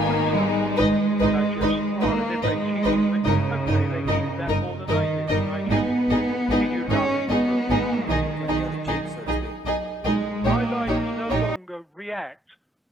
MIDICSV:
0, 0, Header, 1, 6, 480
1, 0, Start_track
1, 0, Key_signature, 5, "minor"
1, 0, Tempo, 884956
1, 429, Time_signature, 3, 2, 24, 8
1, 429, Tempo, 820793
1, 2349, Tempo, 805369
1, 4269, Tempo, 788436
1, 6189, Tempo, 843882
1, 6819, End_track
2, 0, Start_track
2, 0, Title_t, "Violin section"
2, 0, Program_c, 0, 48
2, 0, Note_on_c, 0, 80, 66
2, 191, Note_off_c, 0, 80, 0
2, 425, Note_on_c, 0, 75, 66
2, 472, Note_off_c, 0, 75, 0
2, 679, Note_on_c, 0, 75, 53
2, 726, Note_off_c, 0, 75, 0
2, 915, Note_on_c, 0, 75, 58
2, 962, Note_off_c, 0, 75, 0
2, 1149, Note_on_c, 0, 75, 54
2, 1196, Note_off_c, 0, 75, 0
2, 1386, Note_on_c, 0, 75, 64
2, 1433, Note_off_c, 0, 75, 0
2, 1625, Note_on_c, 0, 75, 58
2, 1672, Note_off_c, 0, 75, 0
2, 1862, Note_on_c, 0, 75, 60
2, 1909, Note_off_c, 0, 75, 0
2, 2111, Note_on_c, 0, 75, 56
2, 2158, Note_off_c, 0, 75, 0
2, 2350, Note_on_c, 0, 75, 58
2, 2398, Note_off_c, 0, 75, 0
2, 2594, Note_on_c, 0, 75, 48
2, 2642, Note_off_c, 0, 75, 0
2, 2829, Note_on_c, 0, 75, 62
2, 2876, Note_off_c, 0, 75, 0
2, 3069, Note_on_c, 0, 75, 62
2, 3117, Note_off_c, 0, 75, 0
2, 3318, Note_on_c, 0, 75, 55
2, 3365, Note_off_c, 0, 75, 0
2, 3552, Note_on_c, 0, 75, 49
2, 3600, Note_off_c, 0, 75, 0
2, 3800, Note_on_c, 0, 75, 58
2, 3847, Note_off_c, 0, 75, 0
2, 4031, Note_on_c, 0, 75, 52
2, 4079, Note_off_c, 0, 75, 0
2, 4267, Note_on_c, 0, 75, 59
2, 4315, Note_off_c, 0, 75, 0
2, 4515, Note_on_c, 0, 75, 54
2, 4564, Note_off_c, 0, 75, 0
2, 4754, Note_on_c, 0, 75, 57
2, 4803, Note_off_c, 0, 75, 0
2, 4995, Note_on_c, 0, 75, 49
2, 5044, Note_off_c, 0, 75, 0
2, 5237, Note_on_c, 0, 75, 54
2, 5285, Note_off_c, 0, 75, 0
2, 5476, Note_on_c, 0, 75, 50
2, 5524, Note_off_c, 0, 75, 0
2, 5706, Note_on_c, 0, 75, 61
2, 5755, Note_off_c, 0, 75, 0
2, 5940, Note_on_c, 0, 75, 56
2, 5989, Note_off_c, 0, 75, 0
2, 6184, Note_on_c, 0, 73, 63
2, 6230, Note_off_c, 0, 73, 0
2, 6433, Note_on_c, 0, 73, 57
2, 6479, Note_off_c, 0, 73, 0
2, 6670, Note_on_c, 0, 73, 57
2, 6716, Note_off_c, 0, 73, 0
2, 6819, End_track
3, 0, Start_track
3, 0, Title_t, "Violin section"
3, 0, Program_c, 1, 48
3, 0, Note_on_c, 1, 58, 67
3, 183, Note_on_c, 1, 56, 61
3, 186, Note_off_c, 1, 58, 0
3, 418, Note_on_c, 1, 71, 64
3, 425, Note_off_c, 1, 56, 0
3, 464, Note_off_c, 1, 71, 0
3, 665, Note_on_c, 1, 71, 51
3, 712, Note_off_c, 1, 71, 0
3, 909, Note_on_c, 1, 71, 64
3, 956, Note_off_c, 1, 71, 0
3, 1143, Note_on_c, 1, 71, 54
3, 1190, Note_off_c, 1, 71, 0
3, 1387, Note_on_c, 1, 71, 54
3, 1434, Note_off_c, 1, 71, 0
3, 1632, Note_on_c, 1, 71, 59
3, 1678, Note_off_c, 1, 71, 0
3, 1878, Note_on_c, 1, 70, 64
3, 1925, Note_off_c, 1, 70, 0
3, 2123, Note_on_c, 1, 70, 47
3, 2170, Note_off_c, 1, 70, 0
3, 2357, Note_on_c, 1, 70, 56
3, 2405, Note_off_c, 1, 70, 0
3, 2597, Note_on_c, 1, 70, 60
3, 2645, Note_off_c, 1, 70, 0
3, 2839, Note_on_c, 1, 70, 57
3, 2887, Note_off_c, 1, 70, 0
3, 3083, Note_on_c, 1, 70, 50
3, 3131, Note_off_c, 1, 70, 0
3, 3325, Note_on_c, 1, 68, 55
3, 3372, Note_off_c, 1, 68, 0
3, 3559, Note_on_c, 1, 68, 54
3, 3607, Note_off_c, 1, 68, 0
3, 3799, Note_on_c, 1, 68, 53
3, 3847, Note_off_c, 1, 68, 0
3, 4037, Note_on_c, 1, 68, 53
3, 4084, Note_off_c, 1, 68, 0
3, 4273, Note_on_c, 1, 68, 53
3, 4321, Note_off_c, 1, 68, 0
3, 4519, Note_on_c, 1, 68, 50
3, 4567, Note_off_c, 1, 68, 0
3, 4759, Note_on_c, 1, 68, 57
3, 4808, Note_off_c, 1, 68, 0
3, 4997, Note_on_c, 1, 68, 49
3, 5046, Note_off_c, 1, 68, 0
3, 5231, Note_on_c, 1, 68, 51
3, 5280, Note_off_c, 1, 68, 0
3, 5481, Note_on_c, 1, 68, 50
3, 5530, Note_off_c, 1, 68, 0
3, 5715, Note_on_c, 1, 68, 58
3, 5764, Note_off_c, 1, 68, 0
3, 5951, Note_on_c, 1, 68, 54
3, 5999, Note_off_c, 1, 68, 0
3, 6195, Note_on_c, 1, 67, 56
3, 6240, Note_off_c, 1, 67, 0
3, 6432, Note_on_c, 1, 67, 48
3, 6477, Note_off_c, 1, 67, 0
3, 6679, Note_on_c, 1, 67, 57
3, 6724, Note_off_c, 1, 67, 0
3, 6819, End_track
4, 0, Start_track
4, 0, Title_t, "Viola section"
4, 0, Program_c, 2, 48
4, 0, Note_on_c, 2, 59, 57
4, 0, Note_on_c, 2, 63, 56
4, 296, Note_off_c, 2, 63, 0
4, 319, Note_off_c, 2, 59, 0
4, 423, Note_on_c, 2, 63, 60
4, 470, Note_off_c, 2, 63, 0
4, 676, Note_on_c, 2, 63, 60
4, 723, Note_off_c, 2, 63, 0
4, 921, Note_on_c, 2, 63, 61
4, 967, Note_off_c, 2, 63, 0
4, 1148, Note_on_c, 2, 63, 60
4, 1195, Note_off_c, 2, 63, 0
4, 1395, Note_on_c, 2, 63, 59
4, 1442, Note_off_c, 2, 63, 0
4, 1634, Note_on_c, 2, 63, 58
4, 1681, Note_off_c, 2, 63, 0
4, 1870, Note_on_c, 2, 63, 60
4, 1917, Note_off_c, 2, 63, 0
4, 2111, Note_on_c, 2, 63, 52
4, 2157, Note_off_c, 2, 63, 0
4, 2345, Note_on_c, 2, 63, 60
4, 2392, Note_off_c, 2, 63, 0
4, 2591, Note_on_c, 2, 63, 52
4, 2638, Note_off_c, 2, 63, 0
4, 2836, Note_on_c, 2, 63, 56
4, 2883, Note_off_c, 2, 63, 0
4, 3078, Note_on_c, 2, 63, 53
4, 3126, Note_off_c, 2, 63, 0
4, 3321, Note_on_c, 2, 63, 57
4, 3369, Note_off_c, 2, 63, 0
4, 3571, Note_on_c, 2, 63, 46
4, 3618, Note_off_c, 2, 63, 0
4, 3803, Note_on_c, 2, 63, 56
4, 3851, Note_off_c, 2, 63, 0
4, 4039, Note_on_c, 2, 63, 52
4, 4087, Note_off_c, 2, 63, 0
4, 4278, Note_on_c, 2, 63, 48
4, 4327, Note_off_c, 2, 63, 0
4, 4517, Note_on_c, 2, 63, 53
4, 4566, Note_off_c, 2, 63, 0
4, 4751, Note_on_c, 2, 63, 58
4, 4799, Note_off_c, 2, 63, 0
4, 4987, Note_on_c, 2, 63, 53
4, 5035, Note_off_c, 2, 63, 0
4, 5234, Note_on_c, 2, 63, 58
4, 5283, Note_off_c, 2, 63, 0
4, 5471, Note_on_c, 2, 63, 52
4, 5519, Note_off_c, 2, 63, 0
4, 5709, Note_on_c, 2, 63, 54
4, 5757, Note_off_c, 2, 63, 0
4, 5953, Note_on_c, 2, 63, 52
4, 6002, Note_off_c, 2, 63, 0
4, 6199, Note_on_c, 2, 63, 51
4, 6244, Note_off_c, 2, 63, 0
4, 6436, Note_on_c, 2, 63, 52
4, 6482, Note_off_c, 2, 63, 0
4, 6680, Note_on_c, 2, 63, 59
4, 6726, Note_off_c, 2, 63, 0
4, 6819, End_track
5, 0, Start_track
5, 0, Title_t, "Cello section"
5, 0, Program_c, 3, 48
5, 0, Note_on_c, 3, 51, 84
5, 174, Note_off_c, 3, 51, 0
5, 186, Note_on_c, 3, 55, 80
5, 426, Note_off_c, 3, 55, 0
5, 426, Note_on_c, 3, 56, 97
5, 1149, Note_off_c, 3, 56, 0
5, 1150, Note_on_c, 3, 58, 84
5, 1389, Note_off_c, 3, 58, 0
5, 1390, Note_on_c, 3, 56, 96
5, 1873, Note_off_c, 3, 56, 0
5, 1875, Note_on_c, 3, 49, 78
5, 2578, Note_off_c, 3, 49, 0
5, 2831, Note_on_c, 3, 51, 81
5, 3056, Note_off_c, 3, 51, 0
5, 3079, Note_on_c, 3, 55, 76
5, 3318, Note_off_c, 3, 55, 0
5, 3321, Note_on_c, 3, 59, 85
5, 4034, Note_on_c, 3, 61, 85
5, 4035, Note_off_c, 3, 59, 0
5, 4266, Note_off_c, 3, 61, 0
5, 4266, Note_on_c, 3, 59, 91
5, 4739, Note_off_c, 3, 59, 0
5, 4749, Note_on_c, 3, 51, 77
5, 5469, Note_off_c, 3, 51, 0
5, 5937, Note_on_c, 3, 56, 81
5, 6168, Note_off_c, 3, 56, 0
5, 6182, Note_on_c, 3, 58, 79
5, 6664, Note_on_c, 3, 63, 81
5, 6671, Note_off_c, 3, 58, 0
5, 6819, Note_off_c, 3, 63, 0
5, 6819, End_track
6, 0, Start_track
6, 0, Title_t, "Double bass section"
6, 0, Program_c, 4, 48
6, 0, Note_on_c, 4, 32, 65
6, 319, Note_off_c, 4, 32, 0
6, 437, Note_on_c, 4, 32, 74
6, 484, Note_off_c, 4, 32, 0
6, 678, Note_on_c, 4, 32, 59
6, 725, Note_off_c, 4, 32, 0
6, 915, Note_on_c, 4, 32, 63
6, 962, Note_off_c, 4, 32, 0
6, 1158, Note_on_c, 4, 32, 67
6, 1205, Note_off_c, 4, 32, 0
6, 1389, Note_on_c, 4, 32, 64
6, 1436, Note_off_c, 4, 32, 0
6, 1634, Note_on_c, 4, 32, 66
6, 1681, Note_off_c, 4, 32, 0
6, 1875, Note_on_c, 4, 31, 71
6, 1922, Note_off_c, 4, 31, 0
6, 2111, Note_on_c, 4, 31, 65
6, 2158, Note_off_c, 4, 31, 0
6, 2350, Note_on_c, 4, 31, 65
6, 2398, Note_off_c, 4, 31, 0
6, 2594, Note_on_c, 4, 31, 64
6, 2641, Note_off_c, 4, 31, 0
6, 2833, Note_on_c, 4, 31, 58
6, 2881, Note_off_c, 4, 31, 0
6, 3083, Note_on_c, 4, 31, 65
6, 3131, Note_off_c, 4, 31, 0
6, 3318, Note_on_c, 4, 32, 72
6, 3366, Note_off_c, 4, 32, 0
6, 3559, Note_on_c, 4, 32, 65
6, 3606, Note_off_c, 4, 32, 0
6, 3795, Note_on_c, 4, 32, 59
6, 3842, Note_off_c, 4, 32, 0
6, 4036, Note_on_c, 4, 32, 61
6, 4083, Note_off_c, 4, 32, 0
6, 4269, Note_on_c, 4, 32, 64
6, 4318, Note_off_c, 4, 32, 0
6, 4513, Note_on_c, 4, 32, 64
6, 4562, Note_off_c, 4, 32, 0
6, 4752, Note_on_c, 4, 35, 64
6, 4801, Note_off_c, 4, 35, 0
6, 4995, Note_on_c, 4, 35, 56
6, 5043, Note_off_c, 4, 35, 0
6, 5230, Note_on_c, 4, 35, 59
6, 5278, Note_off_c, 4, 35, 0
6, 5472, Note_on_c, 4, 35, 61
6, 5521, Note_off_c, 4, 35, 0
6, 5707, Note_on_c, 4, 35, 61
6, 5756, Note_off_c, 4, 35, 0
6, 5946, Note_on_c, 4, 35, 66
6, 5995, Note_off_c, 4, 35, 0
6, 6191, Note_on_c, 4, 34, 64
6, 6236, Note_off_c, 4, 34, 0
6, 6429, Note_on_c, 4, 34, 59
6, 6475, Note_off_c, 4, 34, 0
6, 6676, Note_on_c, 4, 34, 61
6, 6721, Note_off_c, 4, 34, 0
6, 6819, End_track
0, 0, End_of_file